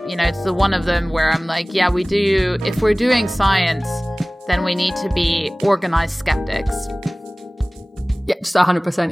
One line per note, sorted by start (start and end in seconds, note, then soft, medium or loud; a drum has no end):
0.00 0.57 G#3 medium
0.00 0.57 C4 medium
0.00 0.62 D4 medium
0.00 0.62 F4 medium
0.00 0.62 G#4 medium
0.00 0.26 A#4 medium
0.00 0.62 C5 loud
0.00 0.62 D5 loud
0.00 0.62 D#5 medium
0.00 0.62 F5 loud
0.11 shaker medium
0.24 0.56 G1 medium
0.24 2.71 A#4 medium
0.24 2.70 G5 loud
0.24 kick medium
0.24 closed hi-hat medium
0.24 shaker soft
0.45 closed hi-hat soft
0.45 shaker soft
0.59 1.22 F1 loud
0.59 1.67 G3 medium
0.59 1.67 G#3 medium
0.59 1.68 A#3 medium
0.59 1.68 D#4 medium
0.59 kick loud
0.59 closed hi-hat medium
0.59 shaker medium
0.82 shaker soft
0.95 kick medium
0.95 closed hi-hat medium
1.17 shaker soft
1.31 finger snap medium
1.31 snare loud
1.31 closed hi-hat medium
1.31 shaker medium
1.54 shaker medium
1.66 2.00 G3 medium
1.66 2.00 G#3 soft
1.66 2.00 A#3 soft
1.66 2.00 D#4 medium
1.66 open hi-hat medium
1.66 shaker soft
1.86 kick loud
1.86 closed hi-hat soft
1.86 shaker soft
2.00 closed hi-hat medium
2.04 2.40 F2 loud
2.04 shaker medium
2.26 snare soft
2.26 shaker soft
2.38 2.70 A#1 loud
2.38 kick loud
2.38 closed hi-hat medium
2.38 shaker soft
2.60 2.72 C3 medium
2.60 2.72 A#3 medium
2.60 2.72 D#4 medium
2.60 closed hi-hat soft
2.60 shaker soft
2.73 2.94 F1 medium
2.73 3.43 F#3 medium
2.73 3.43 A3 medium
2.73 3.43 D#4 medium
2.73 finger snap medium
2.73 closed hi-hat medium
2.73 shaker medium
2.77 snare loud
2.95 shaker medium
3.00 snare soft
3.09 3.30 F#1 medium
3.09 3.33 C3 medium
3.09 3.33 A3 medium
3.09 3.33 D#4 medium
3.09 closed hi-hat medium
3.09 shaker soft
3.14 snare soft
3.31 3.45 F1 medium
3.31 closed hi-hat soft
3.31 shaker soft
3.42 3.46 G5 medium
3.42 closed hi-hat medium
3.42 shaker medium
3.46 4.08 A#1 medium
3.46 3.65 G#4 medium
3.46 3.63 F5 medium
3.46 kick loud
3.67 shaker soft
3.80 4.49 G#5 loud
3.80 closed hi-hat medium
3.85 4.51 C5 medium
4.02 closed hi-hat soft
4.02 shaker medium
4.18 finger snap medium
4.18 snare loud
4.18 closed hi-hat medium
4.18 shaker medium
4.40 shaker medium
4.52 5.57 G#3 medium
4.52 5.57 C4 medium
4.52 5.57 D4 medium
4.52 4.88 D5 medium
4.52 4.90 A#5 loud
4.52 kick medium
4.52 closed hi-hat medium
4.52 shaker medium
4.72 closed hi-hat soft
4.76 shaker soft
4.86 6.28 G#5 loud
4.86 closed hi-hat medium
4.90 6.29 C5 medium
4.90 muted upright bass stroke soft
4.90 shaker medium
5.11 5.42 F2 medium
5.11 kick medium
5.11 shaker soft
5.23 kick loud
5.23 closed hi-hat medium
5.23 shaker soft
5.46 closed hi-hat soft
5.46 shaker soft
5.60 finger snap medium
5.60 snare loud
5.60 closed hi-hat medium
5.60 shaker medium
5.82 snare soft
5.82 shaker medium
5.95 6.32 G1 medium
5.95 kick loud
5.95 closed hi-hat medium
5.95 shaker soft
6.19 shaker soft
6.30 6.94 F1 loud
6.30 8.29 G4 medium
6.30 6.61 G5 medium
6.30 kick loud
6.30 closed hi-hat medium
6.30 shaker medium
6.34 8.29 G#3 medium
6.34 8.29 A#3 soft
6.34 8.29 D#4 medium
6.34 6.61 A#4 medium
6.53 shaker soft
6.62 6.67 G5 medium
6.62 closed hi-hat medium
6.67 7.72 G#4 medium
6.67 7.71 F5 medium
6.67 kick loud
6.88 shaker soft
7.03 finger snap medium
7.03 snare loud
7.03 closed hi-hat medium
7.03 shaker medium
7.25 shaker medium
7.37 closed hi-hat medium
7.37 shaker soft
7.58 kick loud
7.58 closed hi-hat soft
7.58 shaker soft
7.72 muted upright bass stroke soft
7.72 closed hi-hat medium
7.72 shaker medium
7.97 8.28 C2 medium
7.97 shaker soft
8.09 kick loud
8.09 closed hi-hat medium
8.09 shaker soft